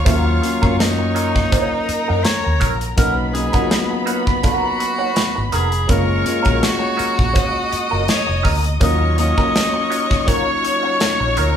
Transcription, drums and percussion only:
0.06 kick, closed hi-hat
0.43 closed hi-hat
0.63 kick
0.80 snare, closed hi-hat
1.16 closed hi-hat
1.36 kick, snare
1.52 kick, closed hi-hat
1.89 closed hi-hat
2.25 snare, closed hi-hat
2.61 kick, closed hi-hat
2.81 closed hi-hat
2.98 kick, closed hi-hat
3.35 closed hi-hat
3.53 kick, closed hi-hat
3.71 snare, closed hi-hat
4.07 closed hi-hat
4.27 kick
4.43 kick, closed hi-hat
4.80 closed hi-hat
5.16 snare, closed hi-hat
5.52 closed hi-hat
5.72 closed hi-hat
5.89 kick, closed hi-hat
6.26 closed hi-hat
6.45 kick, closed hi-hat
6.63 snare, closed hi-hat
6.99 closed hi-hat
7.19 kick
7.36 kick, closed hi-hat
7.73 closed hi-hat
8.08 snare, closed hi-hat
8.45 kick, open hi-hat
8.64 closed hi-hat
8.81 kick, closed hi-hat
9.18 closed hi-hat
9.38 kick
9.56 snare, closed hi-hat
9.92 closed hi-hat
10.11 kick, snare
10.28 kick, closed hi-hat
10.65 closed hi-hat
11.00 snare, closed hi-hat
11.37 closed hi-hat

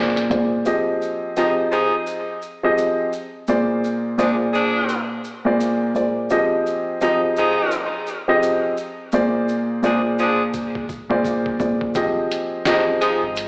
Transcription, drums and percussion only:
0.16 snare, closed hi-hat
0.31 kick, closed hi-hat
0.65 maracas
1.02 maracas
1.37 maracas
1.72 maracas
2.07 maracas
2.42 maracas
2.78 maracas
3.13 maracas
3.48 maracas
3.84 maracas
4.19 maracas
4.54 maracas
4.89 maracas
5.24 maracas
5.61 maracas
5.95 maracas
6.30 maracas
6.66 maracas
7.01 maracas
7.37 maracas
7.71 maracas
8.07 maracas
8.43 maracas
8.77 maracas
9.12 maracas
9.49 maracas
9.83 maracas
10.19 maracas
10.54 kick, maracas
10.75 kick
10.89 kick, maracas
11.11 kick
11.24 kick, maracas
11.46 kick
11.60 kick, maracas
11.81 kick
11.95 kick, closed hi-hat, maracas
12.31 closed hi-hat, maracas
12.65 snare, closed hi-hat, maracas
13.01 closed hi-hat, maracas
13.36 closed hi-hat, maracas

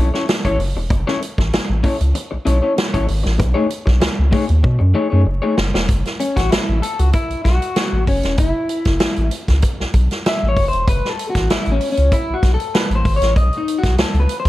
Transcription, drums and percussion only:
0.14 snare
0.29 snare, closed hi-hat
0.45 kick, closed hi-hat
0.60 open hi-hat
0.90 kick, closed hi-hat
1.08 snare
1.22 closed hi-hat
1.38 kick, snare
1.53 snare, closed hi-hat
1.84 kick, open hi-hat
2.01 closed hi-hat
2.15 closed hi-hat
2.46 closed hi-hat
2.78 snare, closed hi-hat
2.94 kick, closed hi-hat
3.08 open hi-hat
3.26 snare
3.40 kick, closed hi-hat
3.70 closed hi-hat
3.87 kick, snare
4.01 snare, closed hi-hat
4.32 kick, open hi-hat
4.49 closed hi-hat
4.64 kick
5.58 snare
5.75 snare
5.89 kick, closed hi-hat
6.05 snare, closed hi-hat
6.20 closed hi-hat
6.37 kick, snare, closed hi-hat
6.52 snare, closed hi-hat
6.83 closed hi-hat
6.99 closed hi-hat
7.13 kick, closed hi-hat
7.30 closed hi-hat
7.45 kick, snare, closed hi-hat
7.62 closed hi-hat
7.76 snare, closed hi-hat
8.07 kick, open hi-hat
8.23 snare, closed hi-hat
8.38 kick, closed hi-hat
8.69 closed hi-hat
8.85 kick, snare, closed hi-hat
9.00 snare, closed hi-hat
9.16 closed hi-hat
9.31 closed hi-hat
9.48 kick, snare, closed hi-hat
9.62 kick, closed hi-hat
9.80 snare
9.94 kick, closed hi-hat
10.11 snare, closed hi-hat
10.26 snare, closed hi-hat
10.57 kick, open hi-hat
10.73 closed hi-hat
10.88 kick, closed hi-hat
11.05 snare
11.19 closed hi-hat
11.35 kick, snare, closed hi-hat
11.50 snare, closed hi-hat
11.66 closed hi-hat
11.81 open hi-hat
11.97 closed hi-hat
12.12 kick, closed hi-hat
12.43 kick, snare, closed hi-hat
12.60 closed hi-hat
12.75 snare, closed hi-hat
12.91 closed hi-hat
13.05 kick, open hi-hat
13.22 snare, closed hi-hat
13.36 kick, closed hi-hat
13.53 closed hi-hat
13.68 closed hi-hat
13.83 kick, snare, closed hi-hat
13.98 snare, closed hi-hat
14.14 closed hi-hat
14.29 closed hi-hat

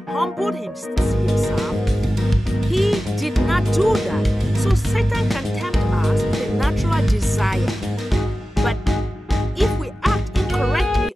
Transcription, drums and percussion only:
0.98 kick, ride
1.28 hi-hat pedal, ride
1.43 ride
1.58 snare, ride
1.87 kick, snare, hi-hat pedal, ride
2.03 ride
2.17 ride
2.32 kick
2.47 kick, hi-hat pedal, ride
2.63 ride
2.77 ride
2.93 snare
3.06 hi-hat pedal, ride
3.22 ride
3.36 kick, ride
3.65 hi-hat pedal, ride
3.81 ride
3.95 snare, ride
4.25 kick, snare, hi-hat pedal, ride
4.40 ride
4.55 ride
4.71 kick
4.85 kick, hi-hat pedal, ride
5.15 snare, ride
5.31 snare
5.45 hi-hat pedal, ride
5.61 ride
5.74 kick, ride
6.04 hi-hat pedal, ride
6.19 ride
6.33 snare, ride
6.63 kick, hi-hat pedal, ride
6.79 ride
6.92 ride
7.08 kick
7.22 kick, hi-hat pedal, ride
7.38 ride
7.52 ride
7.68 snare
7.83 hi-hat pedal, ride
7.98 snare, ride
8.12 kick, snare
8.57 kick, snare
8.87 kick, snare
9.31 kick, snare
9.61 kick, snare
10.06 kick, snare
10.36 kick, snare
10.50 kick, hi-hat pedal, ride
10.80 kick, hi-hat pedal, ride
10.95 kick, snare, ride

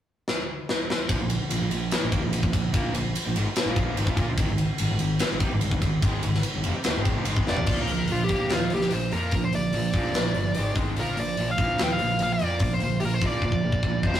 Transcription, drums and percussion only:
0.28 snare
0.69 snare
0.90 snare
1.09 kick, ride
1.30 ride
1.50 ride
1.71 ride
1.91 snare, ride
2.12 kick, ride
2.33 ride
2.43 kick
2.53 kick, ride
2.74 kick, ride
2.95 ride
3.15 ride
3.36 ride
3.56 snare, ride
3.76 kick, ride
3.97 ride
4.07 kick
4.17 kick, ride
4.38 kick, ride
4.58 ride
4.78 ride
4.99 ride
5.19 snare, ride
5.40 kick, ride
5.61 ride
5.71 kick
5.82 kick, ride
6.02 kick, ride
6.23 ride
6.34 snare
6.43 ride
6.64 ride
6.84 snare, ride
7.05 kick, ride
7.25 ride
7.36 kick
7.47 snare
7.57 floor tom
7.66 kick, crash
7.87 open hi-hat
8.08 open hi-hat
8.29 kick, open hi-hat
8.50 snare, open hi-hat
8.70 open hi-hat
8.81 snare
8.91 open hi-hat
9.12 open hi-hat
9.31 kick, open hi-hat
9.53 open hi-hat
9.73 open hi-hat
9.93 kick, open hi-hat
10.14 snare, open hi-hat
10.35 open hi-hat
10.55 open hi-hat
10.75 kick, open hi-hat
10.97 open hi-hat
11.17 open hi-hat
11.37 open hi-hat
11.58 kick, open hi-hat
11.78 snare, open hi-hat
11.99 open hi-hat
12.19 open hi-hat
12.39 open hi-hat
12.59 kick, open hi-hat
12.80 open hi-hat
13.00 open hi-hat
13.21 kick, open hi-hat
13.42 kick
13.52 kick
13.72 kick
13.83 kick
14.03 kick
14.14 snare

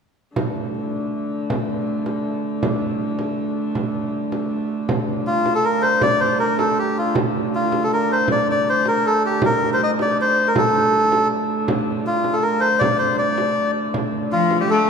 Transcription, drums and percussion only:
0.36 frame drum
0.55 frame drum
0.75 frame drum
1.50 frame drum
1.69 frame drum
1.87 frame drum
2.06 frame drum
2.63 frame drum
2.82 frame drum
3.00 frame drum
3.19 frame drum
3.75 frame drum
4.32 frame drum
4.51 frame drum
4.89 frame drum
5.26 frame drum
5.46 frame drum
5.83 frame drum
6.01 frame drum
6.40 frame drum
6.59 frame drum
6.97 frame drum
7.15 frame drum
7.53 frame drum
7.72 frame drum
8.10 frame drum
8.28 frame drum
8.47 frame drum
8.67 frame drum
8.85 frame drum
9.42 frame drum
9.80 frame drum
9.99 frame drum
10.37 frame drum
10.56 frame drum
10.94 frame drum
11.12 frame drum
11.50 frame drum
11.68 frame drum
12.06 frame drum
12.24 frame drum
12.62 frame drum
12.81 frame drum
13.38 frame drum
13.76 frame drum
13.94 frame drum
14.32 frame drum
14.51 frame drum

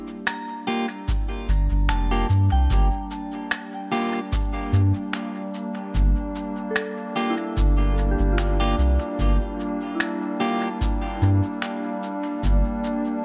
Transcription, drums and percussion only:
0.27 finger snap, shaker
1.08 kick, shaker
1.49 shaker
1.89 finger snap, shaker
2.30 shaker
2.70 kick, shaker
3.11 shaker
3.51 finger snap, shaker
4.32 kick, shaker
4.73 shaker
5.13 finger snap, shaker
5.54 shaker
5.95 kick, shaker
6.35 shaker
6.76 finger snap, shaker
7.16 shaker
7.57 kick, shaker
7.98 shaker
8.38 finger snap, shaker
8.79 shaker
9.19 kick, shaker
9.60 shaker
10.00 finger snap, shaker
10.81 kick, shaker
11.22 shaker
11.62 finger snap, shaker
12.03 shaker
12.43 kick, shaker
12.84 shaker

